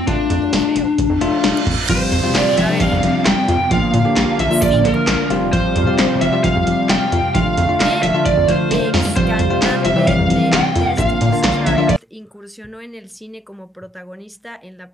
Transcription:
0.07 analog synth bass F1, tine electric piano A3 D4 F4, lead electric guitar D4, kick, closed hi-hat
0.30 analog synth bass F2, closed hi-hat
0.53 analog synth bass F1, snare, closed hi-hat
0.76 analog synth bass F1, closed hi-hat
0.98 analog synth bass F1, kick, closed hi-hat, reverse cymbal
1.10 analog synth bass F2
1.21 analog synth bass F1, tine electric piano A3 D4 F4, closed hi-hat
1.44 analog synth bass F1, snare, closed hi-hat
1.66 analog synth bass F2, kick, closed hi-hat
1.89 analog synth bass F1, analog synth pad C3 F3 G3 F5, synth pluck F3, tine electric piano G3 C4 F4, lead electric guitar C5, kick, closed hi-hat, crash, downlifter
2.12 analog synth bass F2, closed hi-hat
2.23 tine electric piano G3 C4 F4
2.35 analog synth bass F1, lead electric guitar D5, snare, clap, closed hi-hat
2.57 analog synth bass F1, synth pluck F3, lead electric guitar E5, closed hi-hat
2.69 tine electric piano G3 C4 D4
2.80 analog synth bass F1, synth pluck F3, lead electric guitar F5, kick, closed hi-hat
2.92 analog synth bass F2
3.03 analog synth bass F1, synth pluck F3, closed hi-hat
3.26 analog synth bass F1, synth pluck G3, lead electric guitar G5, snare, clap, closed hi-hat
3.48 analog synth bass F2, synth pluck F4, closed hi-hat
3.71 analog synth bass A#1, analog synth pad D3 A#3, synth pluck F3, tine electric piano A#3 D4 F4, lead electric guitar F5, kick, closed hi-hat
3.94 analog synth bass A#2, closed hi-hat
4.05 tine electric piano A#3 D4 G4
4.16 analog synth bass A#1, snare, clap, closed hi-hat
4.39 analog synth bass A#1, synth pluck F3, lead electric guitar E5, closed hi-hat
4.51 tine electric piano A#3 D4 F4
4.62 analog synth bass A#1, synth pluck F3, lead electric guitar D5, kick, closed hi-hat
4.73 analog synth bass A#2
4.85 analog synth bass A#1, synth pluck F3, lead electric guitar A#4, closed hi-hat
5.07 analog synth bass A#1, synth pluck A#3, snare, clap, closed hi-hat
5.30 analog synth bass F1, analog synth pad C3 G3, tine electric piano G3 C4 F4, synth pluck F4, closed hi-hat
5.53 synth pluck F3, lead electric guitar C5, kick, closed hi-hat
5.76 analog synth bass F2, closed hi-hat
5.87 tine electric piano G3 C4 F4
5.98 analog synth bass F1, snare, clap, closed hi-hat
6.21 analog synth bass F1, synth pluck F3, lead electric guitar E5, closed hi-hat
6.33 tine electric piano G3 C4 F4
6.44 analog synth bass F1, synth pluck F3, lead electric guitar F5, kick, closed hi-hat
6.55 analog synth bass F2
6.67 analog synth bass F1, synth pluck F3, closed hi-hat
6.89 analog synth bass F1, synth pluck G3, lead electric guitar G5, snare, clap, closed hi-hat
7.12 analog synth bass F2, synth pluck F4, closed hi-hat
7.34 analog synth bass F1, analog synth pad D3 A3, synth pluck F3, tine electric piano A3 D4 F4, lead electric guitar F5, kick, closed hi-hat
7.57 analog synth bass F2, closed hi-hat
7.69 tine electric piano A3 D4 F4
7.80 analog synth bass F1, snare, clap, closed hi-hat
8.02 analog synth bass F1, synth pluck F3, lead electric guitar E5, closed hi-hat
8.14 tine electric piano A3 D4 F4
8.25 analog synth bass F1, synth pluck F3, lead electric guitar D5, kick, closed hi-hat
8.37 analog synth bass F2
8.48 analog synth bass F1, synth pluck F3, lead electric guitar C5, closed hi-hat
8.71 analog synth bass F1, synth pluck A3, snare, closed hi-hat
8.94 analog synth bass F2, synth pluck F4, snare, open hi-hat
9.05 snare
9.16 analog synth bass F1, analog synth pad C3 G3, synth pluck F3, tine electric piano G3 C4 F4, lead electric guitar C5, kick, closed hi-hat
9.39 analog synth bass F2, closed hi-hat
9.50 tine electric piano G3 C4 F4
9.62 analog synth bass F1, snare, clap, closed hi-hat
9.85 analog synth bass F1, synth pluck F3, lead electric guitar E5, closed hi-hat
9.96 tine electric piano E3 G3 C4
10.07 analog synth bass F1, synth pluck F3, lead electric guitar F5, kick, closed hi-hat
10.19 analog synth bass F2
10.30 analog synth bass F1, synth pluck F3, closed hi-hat
10.53 analog synth bass F1, synth pluck G3, lead electric guitar G5, snare, clap, closed hi-hat
10.76 analog synth bass F2, synth pluck F4, closed hi-hat
10.98 analog synth bass A#1, analog synth pad D3 A#3, synth pluck F3, tine electric piano A#3 D4 F4, lead electric guitar F5, kick, closed hi-hat
11.21 analog synth bass A#2, closed hi-hat
11.32 tine electric piano A#3 D4 F4
11.43 analog synth bass A#1, snare, clap, closed hi-hat
11.66 analog synth bass A#1, synth pluck F3, lead electric guitar E5, closed hi-hat
11.78 tine electric piano A#3 D4 F4
11.89 analog synth bass A#1, synth pluck F3, lead electric guitar D5, kick, closed hi-hat

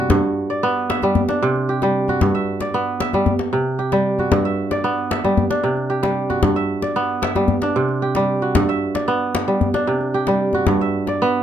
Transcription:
Already playing: kora C3 G3 D4 F#4
0.10 kora G2, djembe slap, djembe bass
0.50 kora D5
0.63 kora B3, djembe slap
0.90 kora E5, djembe slap
1.02 kora G3, djembe tone
1.15 djembe bass
1.29 kora D4, djembe slap
1.42 kora C3
1.56 djembe slap
1.69 kora G4
1.82 kora G3, djembe slap
2.08 kora F#4, djembe tone
2.21 kora G2, djembe slap, djembe bass
2.35 kora E5
2.61 kora D5, djembe slap
2.74 kora B3, djembe slap
3.00 kora E5, djembe slap
3.13 kora G3, djembe slap, djembe tone
3.26 djembe bass
3.39 djembe slap
3.53 kora C3
3.79 kora G4
3.92 kora G3, djembe slap
4.19 kora F#4, djembe tone
4.32 kora G2, djembe slap, djembe bass
4.45 kora E5
4.71 kora D5, djembe slap
4.84 kora B3, djembe slap
5.11 kora E5, djembe slap
5.24 kora G3, djembe tone
5.37 djembe bass
5.50 kora D4, djembe slap
5.64 kora C3
5.77 djembe slap
5.90 kora G4
6.03 kora G3, djembe slap
6.30 kora F#4, djembe tone
6.43 kora G2, djembe slap, djembe bass
6.56 kora E5
6.82 kora D5, djembe slap
6.96 kora B3, djembe slap
7.22 kora E5, djembe slap
7.36 kora G3, djembe tone
7.48 djembe bass
7.62 kora D4, djembe slap
7.76 kora C3
7.89 djembe slap
8.02 kora G4
8.15 kora G3, djembe slap
8.42 kora F#4
8.55 kora G2, djembe slap, djembe bass
8.69 kora E5
8.95 kora D5, djembe slap
9.08 kora B3, djembe slap
9.35 djembe slap
9.48 kora G3
9.61 djembe bass
9.74 kora D4, djembe slap
9.87 kora C3
10.01 djembe slap
10.14 kora G4
10.27 kora G3, djembe slap
10.53 kora F#4, djembe tone
10.67 kora G2, djembe slap, djembe bass
10.80 kora E5, djembe slap
11.07 kora D5, djembe slap
11.21 kora B3, djembe slap

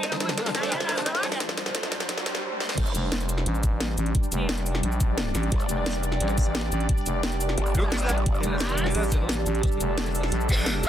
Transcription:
Already playing: synth drone G3 D4 C5, ambient pad G4 D5 A5, riser
0.03 kick, snare, closed hi-hat
0.12 snare
0.20 snare, closed hi-hat
0.29 snare
0.38 kick, snare, closed hi-hat
0.46 snare, closed hi-hat
0.55 snare, closed hi-hat
0.63 snare
0.72 kick, snare, closed hi-hat
0.80 snare
0.89 snare, closed hi-hat
0.98 snare
1.06 kick, snare, closed hi-hat
1.15 snare
1.23 snare, closed hi-hat
1.32 snare, closed hi-hat
1.40 kick, snare, closed hi-hat
1.49 snare
1.58 snare, closed hi-hat
1.66 snare
1.75 kick, snare, closed hi-hat
1.83 snare, closed hi-hat
1.92 snare, closed hi-hat
2.00 snare, closed hi-hat
2.09 kick, snare, closed hi-hat
2.18 snare
2.26 snare, closed hi-hat
2.35 snare
2.60 snare
2.69 snare
2.78 wobble bass G1, synth drone G3 D4 D5, ambient pad G4, kick, closed hi-hat, crash
2.84 ambient pad D5, cabasa
2.95 fm bass F1, closed hi-hat, cabasa
3.12 snare, closed hi-hat
3.20 closed hi-hat, cabasa
3.29 closed hi-hat, cabasa
3.36 ambient pad G5, snare
3.46 fm bass A1, closed hi-hat
3.55 cabasa
3.63 kick, closed hi-hat, cabasa
3.80 snare, closed hi-hat
3.98 fm bass A1, closed hi-hat, cabasa
4.06 closed hi-hat
4.15 kick, closed hi-hat
4.23 cabasa
4.32 fm bass F1, closed hi-hat, cabasa
4.49 snare, closed hi-hat
4.58 closed hi-hat, cabasa
4.66 open hi-hat, cabasa
4.75 snare
4.83 fm bass A#1, closed hi-hat
4.92 cabasa
5.00 kick, closed hi-hat, cabasa
5.18 snare, closed hi-hat
5.35 fm bass A1, snare, closed hi-hat, cabasa
5.43 closed hi-hat
5.52 wobble bass G1, kick, closed hi-hat
5.60 cabasa
5.69 fm bass F1, closed hi-hat, cabasa
5.86 snare, closed hi-hat
5.95 closed hi-hat, cabasa
6.03 closed hi-hat, cabasa
6.12 snare
6.20 fm bass A1, closed hi-hat
6.29 cabasa
6.38 kick, closed hi-hat, cabasa
6.55 snare, closed hi-hat
6.72 fm bass A1, closed hi-hat, cabasa
6.80 closed hi-hat
6.89 kick, closed hi-hat
6.98 cabasa
7.06 fm bass F1, closed hi-hat, cabasa
7.23 snare, closed hi-hat
7.32 closed hi-hat, cabasa
7.40 open hi-hat, cabasa
7.49 snare
7.58 wobble bass G1, closed hi-hat
7.66 cabasa
7.75 kick, closed hi-hat, cabasa
7.92 snare, closed hi-hat
8.09 wobble bass A1, snare, closed hi-hat, cabasa
8.18 closed hi-hat
8.26 wobble bass G1, synth drone A4, kick, closed hi-hat
8.35 cabasa
8.43 fm bass F1, closed hi-hat, cabasa
8.60 snare, closed hi-hat
8.69 closed hi-hat, cabasa
8.78 closed hi-hat, cabasa
8.85 ambient pad A5, snare
8.95 fm bass A1, closed hi-hat
9.03 cabasa
9.12 kick, closed hi-hat, cabasa
9.29 snare, closed hi-hat
9.46 fm bass A1, closed hi-hat, cabasa
9.55 closed hi-hat
9.63 kick, closed hi-hat
9.72 cabasa
9.80 fm bass F1, closed hi-hat, cabasa
9.98 snare, closed hi-hat
10.06 closed hi-hat, cabasa
10.15 open hi-hat, cabasa
10.23 snare
10.32 fm bass A#1, closed hi-hat
10.41 cabasa
10.49 kick, closed hi-hat, cabasa
10.66 snare, closed hi-hat
10.83 fm bass A1, snare, closed hi-hat, cabasa

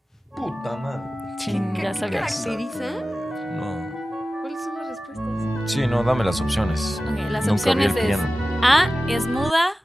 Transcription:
0.33 clarinet A3, oboe C#5, flute A5
0.51 oboe D5
0.72 oboe E5
0.93 clarinet C#4, flute G5
1.52 clarinet D4, oboe D5, flute F#5
1.73 oboe C#5
1.92 oboe B4
2.12 oboe A4, flute E5
2.32 oboe D5
2.52 oboe C#5
2.71 clarinet D#4, oboe B4, flute D#5
2.92 oboe D#5
3.13 oboe C#5
3.31 oboe B4, flute F#5
3.91 clarinet E4, oboe B4, flute G5
4.12 oboe C#5
4.33 oboe D5
4.52 oboe D5, flute G5
4.75 oboe E5
4.96 oboe D5
5.14 double bass section A1, cello section A2, oboe C#5
5.35 viola section A3 E4, violin section A5
5.57 oboe B4
5.75 double bass section A1, cello section A2, oboe A4
5.96 viola section A3 E4, oboe B4, violin section A5
6.17 oboe C#5
6.35 cello section D2, double bass section D2, viola section A3 F#4, violin section F#4 A5, oboe D5
6.56 viola section A3 F#4, violin section A5
6.78 oboe C#5
6.96 cello section D2, double bass section D2, violin section D4, oboe B4
7.16 viola section A3 F#4, oboe A4, violin section A5
7.39 oboe A4
7.54 double bass section D#2, cello section D#2, violin section F#4
7.58 oboe B4
7.76 viola section C#4 F#4, oboe C#5, violin section B5
7.98 oboe B4
8.16 cello section D#2, double bass section D#2, oboe A4
8.37 viola section C#4 F#4, oboe B4, violin section B5
8.60 oboe F#4
8.75 double bass section E1, cello section E2, violin section E4 B5, viola section E4 G4, oboe G4
8.95 violin section D4 B5, viola section E4 G4
9.14 violin section C#4
9.34 double bass section E1, cello section E2, violin section B3, oboe D5

